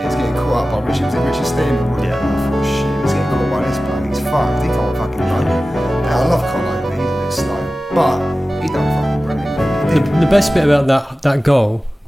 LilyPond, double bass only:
\new Staff \with { instrumentName = "Double bass" } { \clef bass \time 4/4 \key b \minor \tempo 4 = 111 b,,4. fis,,8 b,,8 b,,4. | cis,4. g,,8 cis,8 cis,4. | b,,4. fis,,8 e,8 b,,4. | fis,,4. cis,8 r8 fis,,4. |
d,4. a,,8 g,,8 d,4. | }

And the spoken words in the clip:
He's getting caught up by Richard. Was it Richard Stearman, wasn't Yeah. it? And I thought, shit, if he's getting caught by this bloke, he's fucked. He can't fucking run. I love Colo, but he's a bit slow. But he done fucking brilliant in the end. He The, did. the best bit about that that goal